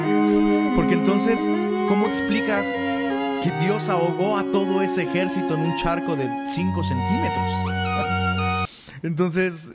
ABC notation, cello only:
X:1
M:3/4
L:1/16
Q:1/4=84
K:F#
V:1 name="Cello"
D4 ^B,4 D E F G | A3 B A2 G2 =G2 F2 | F4 E6 z2 | F,,4 F,,4 F,,4 |]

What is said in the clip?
Porque entonces, ¿cómo explicas que Dios ahogó a todo ese ejército en un charco de 5 centímetros? Entonces,